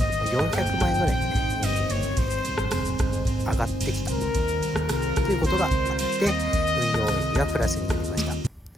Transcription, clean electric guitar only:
0, 0, Header, 1, 2, 480
1, 0, Start_track
1, 0, Key_signature, -3, "major"
1, 0, Tempo, 544959
1, 1911, Time_signature, 4, 2, 24, 8
1, 7459, End_track
2, 0, Start_track
2, 0, Title_t, "Clean electric guitar"
2, 0, Program_c, 0, 27
2, 0, Note_on_c, 0, 44, 90
2, 0, Note_on_c, 0, 55, 65
2, 0, Note_on_c, 0, 63, 66
2, 231, Note_off_c, 0, 55, 0
2, 234, Note_on_c, 0, 55, 62
2, 475, Note_on_c, 0, 58, 63
2, 590, Note_off_c, 0, 58, 0
2, 590, Note_on_c, 0, 60, 56
2, 704, Note_off_c, 0, 63, 0
2, 707, Note_on_c, 0, 63, 72
2, 941, Note_off_c, 0, 60, 0
2, 952, Note_on_c, 0, 60, 65
2, 1184, Note_off_c, 0, 63, 0
2, 1187, Note_on_c, 0, 63, 67
2, 1427, Note_off_c, 0, 55, 0
2, 1431, Note_on_c, 0, 55, 63
2, 1666, Note_off_c, 0, 60, 0
2, 1669, Note_on_c, 0, 58, 62
2, 1789, Note_off_c, 0, 58, 0
2, 1789, Note_on_c, 0, 60, 57
2, 1897, Note_off_c, 0, 44, 0
2, 1908, Note_on_c, 0, 44, 83
2, 2146, Note_off_c, 0, 55, 0
2, 2149, Note_on_c, 0, 55, 65
2, 2378, Note_off_c, 0, 60, 0
2, 2388, Note_on_c, 0, 60, 61
2, 2629, Note_off_c, 0, 63, 0
2, 2633, Note_on_c, 0, 63, 68
2, 2868, Note_off_c, 0, 60, 0
2, 2872, Note_on_c, 0, 60, 72
2, 3107, Note_off_c, 0, 63, 0
2, 3111, Note_on_c, 0, 63, 64
2, 3350, Note_off_c, 0, 55, 0
2, 3353, Note_on_c, 0, 55, 66
2, 3592, Note_off_c, 0, 60, 0
2, 3596, Note_on_c, 0, 60, 61
2, 3830, Note_off_c, 0, 44, 0
2, 3832, Note_on_c, 0, 51, 85
2, 4073, Note_off_c, 0, 55, 0
2, 4076, Note_on_c, 0, 55, 61
2, 4313, Note_off_c, 0, 60, 0
2, 4316, Note_on_c, 0, 60, 66
2, 4550, Note_off_c, 0, 63, 0
2, 4554, Note_on_c, 0, 65, 69
2, 4793, Note_off_c, 0, 60, 0
2, 4796, Note_on_c, 0, 60, 67
2, 5030, Note_off_c, 0, 65, 0
2, 5033, Note_on_c, 0, 63, 70
2, 5154, Note_off_c, 0, 63, 0
2, 5154, Note_on_c, 0, 65, 63
2, 5263, Note_off_c, 0, 55, 0
2, 5274, Note_on_c, 0, 55, 65
2, 5514, Note_off_c, 0, 60, 0
2, 5517, Note_on_c, 0, 60, 62
2, 5743, Note_off_c, 0, 51, 0
2, 5753, Note_on_c, 0, 51, 86
2, 5980, Note_off_c, 0, 55, 0
2, 5991, Note_on_c, 0, 55, 64
2, 6232, Note_off_c, 0, 60, 0
2, 6235, Note_on_c, 0, 60, 65
2, 6463, Note_off_c, 0, 65, 0
2, 6473, Note_on_c, 0, 65, 66
2, 6709, Note_off_c, 0, 60, 0
2, 6712, Note_on_c, 0, 60, 66
2, 6947, Note_off_c, 0, 65, 0
2, 6951, Note_on_c, 0, 65, 67
2, 7183, Note_off_c, 0, 55, 0
2, 7194, Note_on_c, 0, 55, 66
2, 7431, Note_off_c, 0, 60, 0
2, 7459, Note_off_c, 0, 51, 0
2, 7459, Note_off_c, 0, 55, 0
2, 7459, Note_off_c, 0, 65, 0
2, 7459, End_track
0, 0, End_of_file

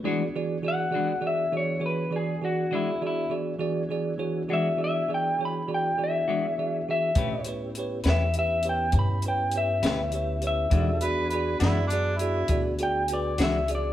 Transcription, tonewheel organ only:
0, 0, Header, 1, 2, 480
1, 0, Start_track
1, 0, Tempo, 593472
1, 27, Time_signature, 12, 3, 24, 8
1, 11260, End_track
2, 0, Start_track
2, 0, Title_t, "Tonewheel organ"
2, 0, Program_c, 0, 16
2, 22, Note_on_c, 0, 62, 55
2, 23, Note_on_c, 0, 66, 57
2, 24, Note_on_c, 0, 52, 53
2, 27, Note_on_c, 0, 59, 54
2, 28, Note_on_c, 0, 68, 54
2, 2880, Note_off_c, 0, 62, 0
2, 2880, Note_off_c, 0, 66, 0
2, 2881, Note_off_c, 0, 52, 0
2, 2882, Note_off_c, 0, 59, 0
2, 2883, Note_off_c, 0, 68, 0
2, 2902, Note_on_c, 0, 66, 53
2, 2903, Note_on_c, 0, 59, 55
2, 2905, Note_on_c, 0, 68, 54
2, 2906, Note_on_c, 0, 62, 57
2, 2908, Note_on_c, 0, 64, 50
2, 5757, Note_off_c, 0, 59, 0
2, 5757, Note_off_c, 0, 66, 0
2, 5758, Note_off_c, 0, 68, 0
2, 5759, Note_off_c, 0, 62, 0
2, 5759, Note_off_c, 0, 64, 0
2, 5797, Note_on_c, 0, 68, 50
2, 5800, Note_on_c, 0, 62, 50
2, 5802, Note_on_c, 0, 60, 47
2, 5805, Note_on_c, 0, 65, 48
2, 6033, Note_off_c, 0, 68, 0
2, 6035, Note_off_c, 0, 62, 0
2, 6036, Note_off_c, 0, 60, 0
2, 6037, Note_off_c, 0, 65, 0
2, 6040, Note_on_c, 0, 64, 54
2, 6041, Note_on_c, 0, 67, 54
2, 6043, Note_on_c, 0, 59, 56
2, 6043, Note_on_c, 0, 61, 57
2, 8645, Note_off_c, 0, 64, 0
2, 8646, Note_off_c, 0, 67, 0
2, 8647, Note_off_c, 0, 59, 0
2, 8647, Note_off_c, 0, 61, 0
2, 8670, Note_on_c, 0, 69, 49
2, 8673, Note_on_c, 0, 60, 47
2, 8674, Note_on_c, 0, 63, 53
2, 8675, Note_on_c, 0, 67, 51
2, 8908, Note_off_c, 0, 69, 0
2, 8910, Note_off_c, 0, 60, 0
2, 8910, Note_off_c, 0, 63, 0
2, 8910, Note_off_c, 0, 67, 0
2, 8912, Note_on_c, 0, 62, 53
2, 8913, Note_on_c, 0, 66, 53
2, 8916, Note_on_c, 0, 59, 56
2, 8919, Note_on_c, 0, 68, 56
2, 11260, Note_off_c, 0, 59, 0
2, 11260, Note_off_c, 0, 62, 0
2, 11260, Note_off_c, 0, 66, 0
2, 11260, Note_off_c, 0, 68, 0
2, 11260, End_track
0, 0, End_of_file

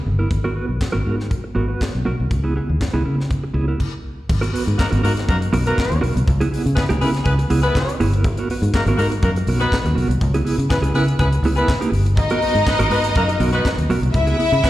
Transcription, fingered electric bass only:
0, 0, Header, 1, 2, 480
1, 0, Start_track
1, 0, Key_signature, 5, "minor"
1, 0, Tempo, 497512
1, 299, Time_signature, 4, 2, 24, 8
1, 5098, Tempo, 491803
1, 14283, End_track
2, 0, Start_track
2, 0, Title_t, "Fingered electric bass"
2, 0, Program_c, 0, 33
2, 58, Note_on_c, 0, 31, 87
2, 238, Note_off_c, 0, 31, 0
2, 299, Note_on_c, 0, 32, 101
2, 574, Note_off_c, 0, 32, 0
2, 664, Note_on_c, 0, 35, 71
2, 750, Note_off_c, 0, 35, 0
2, 913, Note_on_c, 0, 32, 94
2, 996, Note_off_c, 0, 32, 0
2, 1025, Note_on_c, 0, 44, 94
2, 1299, Note_off_c, 0, 44, 0
2, 1502, Note_on_c, 0, 32, 88
2, 1682, Note_off_c, 0, 32, 0
2, 1880, Note_on_c, 0, 35, 75
2, 1962, Note_off_c, 0, 35, 0
2, 1994, Note_on_c, 0, 35, 75
2, 2086, Note_off_c, 0, 35, 0
2, 2120, Note_on_c, 0, 36, 78
2, 2202, Note_off_c, 0, 36, 0
2, 2229, Note_on_c, 0, 37, 91
2, 2502, Note_off_c, 0, 37, 0
2, 2599, Note_on_c, 0, 39, 80
2, 2681, Note_off_c, 0, 39, 0
2, 2837, Note_on_c, 0, 37, 99
2, 2920, Note_off_c, 0, 37, 0
2, 2946, Note_on_c, 0, 49, 79
2, 3220, Note_off_c, 0, 49, 0
2, 3416, Note_on_c, 0, 37, 98
2, 3599, Note_off_c, 0, 37, 0
2, 4147, Note_on_c, 0, 32, 104
2, 4324, Note_off_c, 0, 32, 0
2, 4507, Note_on_c, 0, 44, 97
2, 4592, Note_off_c, 0, 44, 0
2, 4750, Note_on_c, 0, 32, 106
2, 4833, Note_off_c, 0, 32, 0
2, 4854, Note_on_c, 0, 44, 98
2, 5034, Note_off_c, 0, 44, 0
2, 5100, Note_on_c, 0, 42, 91
2, 5279, Note_off_c, 0, 42, 0
2, 5338, Note_on_c, 0, 35, 100
2, 5518, Note_off_c, 0, 35, 0
2, 5707, Note_on_c, 0, 39, 89
2, 5792, Note_off_c, 0, 39, 0
2, 5818, Note_on_c, 0, 35, 80
2, 5914, Note_off_c, 0, 35, 0
2, 5949, Note_on_c, 0, 36, 87
2, 6033, Note_off_c, 0, 36, 0
2, 6065, Note_on_c, 0, 37, 106
2, 6243, Note_off_c, 0, 37, 0
2, 6438, Note_on_c, 0, 49, 114
2, 6519, Note_off_c, 0, 49, 0
2, 6680, Note_on_c, 0, 37, 110
2, 6761, Note_off_c, 0, 37, 0
2, 6795, Note_on_c, 0, 49, 105
2, 6970, Note_off_c, 0, 49, 0
2, 7027, Note_on_c, 0, 37, 98
2, 7205, Note_off_c, 0, 37, 0
2, 7266, Note_on_c, 0, 37, 101
2, 7444, Note_off_c, 0, 37, 0
2, 7752, Note_on_c, 0, 31, 90
2, 7984, Note_off_c, 0, 31, 0
2, 7984, Note_on_c, 0, 32, 114
2, 8163, Note_off_c, 0, 32, 0
2, 8353, Note_on_c, 0, 44, 106
2, 8437, Note_off_c, 0, 44, 0
2, 8588, Note_on_c, 0, 32, 114
2, 8674, Note_off_c, 0, 32, 0
2, 8702, Note_on_c, 0, 44, 108
2, 8882, Note_off_c, 0, 44, 0
2, 8946, Note_on_c, 0, 42, 98
2, 9125, Note_off_c, 0, 42, 0
2, 9183, Note_on_c, 0, 35, 105
2, 9363, Note_off_c, 0, 35, 0
2, 9550, Note_on_c, 0, 39, 80
2, 9635, Note_off_c, 0, 39, 0
2, 9665, Note_on_c, 0, 35, 85
2, 9760, Note_off_c, 0, 35, 0
2, 9785, Note_on_c, 0, 36, 89
2, 9872, Note_off_c, 0, 36, 0
2, 9911, Note_on_c, 0, 37, 123
2, 10088, Note_off_c, 0, 37, 0
2, 10267, Note_on_c, 0, 49, 106
2, 10353, Note_off_c, 0, 49, 0
2, 10497, Note_on_c, 0, 37, 107
2, 10587, Note_off_c, 0, 37, 0
2, 10616, Note_on_c, 0, 49, 95
2, 10798, Note_off_c, 0, 49, 0
2, 10871, Note_on_c, 0, 37, 106
2, 11048, Note_off_c, 0, 37, 0
2, 11092, Note_on_c, 0, 37, 95
2, 11276, Note_off_c, 0, 37, 0
2, 11570, Note_on_c, 0, 31, 91
2, 11825, Note_off_c, 0, 31, 0
2, 11825, Note_on_c, 0, 32, 114
2, 12004, Note_off_c, 0, 32, 0
2, 12188, Note_on_c, 0, 44, 90
2, 12273, Note_off_c, 0, 44, 0
2, 12428, Note_on_c, 0, 32, 115
2, 12513, Note_off_c, 0, 32, 0
2, 12528, Note_on_c, 0, 44, 102
2, 12713, Note_off_c, 0, 44, 0
2, 12783, Note_on_c, 0, 42, 92
2, 12962, Note_off_c, 0, 42, 0
2, 13022, Note_on_c, 0, 35, 109
2, 13201, Note_off_c, 0, 35, 0
2, 13386, Note_on_c, 0, 39, 79
2, 13472, Note_off_c, 0, 39, 0
2, 13499, Note_on_c, 0, 35, 81
2, 13596, Note_off_c, 0, 35, 0
2, 13623, Note_on_c, 0, 36, 93
2, 13710, Note_off_c, 0, 36, 0
2, 13745, Note_on_c, 0, 37, 119
2, 13923, Note_off_c, 0, 37, 0
2, 14114, Note_on_c, 0, 49, 116
2, 14196, Note_off_c, 0, 49, 0
2, 14283, End_track
0, 0, End_of_file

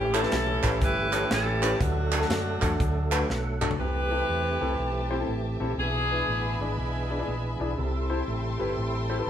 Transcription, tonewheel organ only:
0, 0, Header, 1, 2, 480
1, 0, Start_track
1, 0, Tempo, 497100
1, 1744, Time_signature, 4, 2, 24, 8
1, 8977, End_track
2, 0, Start_track
2, 0, Title_t, "Tonewheel organ"
2, 0, Program_c, 0, 16
2, 0, Note_on_c, 0, 52, 69
2, 0, Note_on_c, 0, 57, 60
2, 0, Note_on_c, 0, 61, 61
2, 0, Note_on_c, 0, 67, 76
2, 1706, Note_off_c, 0, 52, 0
2, 1706, Note_off_c, 0, 57, 0
2, 1707, Note_off_c, 0, 61, 0
2, 1708, Note_off_c, 0, 67, 0
2, 1741, Note_on_c, 0, 69, 74
2, 1743, Note_on_c, 0, 54, 64
2, 1743, Note_on_c, 0, 62, 58
2, 1744, Note_on_c, 0, 57, 63
2, 3009, Note_on_c, 0, 79, 73
2, 3168, Note_off_c, 0, 79, 0
2, 3180, Note_on_c, 0, 78, 68
2, 3468, Note_off_c, 0, 78, 0
2, 3491, Note_on_c, 0, 74, 62
2, 3621, Note_off_c, 0, 69, 0
2, 3622, Note_off_c, 0, 54, 0
2, 3622, Note_off_c, 0, 62, 0
2, 3623, Note_off_c, 0, 57, 0
2, 3649, Note_off_c, 0, 74, 0
2, 3663, Note_on_c, 0, 67, 63
2, 3664, Note_on_c, 0, 60, 51
2, 3666, Note_on_c, 0, 57, 52
2, 3667, Note_on_c, 0, 52, 58
2, 5546, Note_off_c, 0, 60, 0
2, 5546, Note_off_c, 0, 67, 0
2, 5547, Note_off_c, 0, 52, 0
2, 5547, Note_off_c, 0, 57, 0
2, 5580, Note_on_c, 0, 52, 55
2, 5580, Note_on_c, 0, 62, 52
2, 5585, Note_on_c, 0, 68, 62
2, 5586, Note_on_c, 0, 59, 49
2, 7468, Note_off_c, 0, 52, 0
2, 7468, Note_off_c, 0, 62, 0
2, 7470, Note_off_c, 0, 68, 0
2, 7471, Note_off_c, 0, 59, 0
2, 7504, Note_on_c, 0, 69, 79
2, 7507, Note_on_c, 0, 55, 67
2, 7508, Note_on_c, 0, 60, 64
2, 7510, Note_on_c, 0, 64, 59
2, 8781, Note_on_c, 0, 72, 53
2, 8944, Note_off_c, 0, 72, 0
2, 8977, Note_off_c, 0, 55, 0
2, 8977, Note_off_c, 0, 60, 0
2, 8977, Note_off_c, 0, 64, 0
2, 8977, Note_off_c, 0, 69, 0
2, 8977, End_track
0, 0, End_of_file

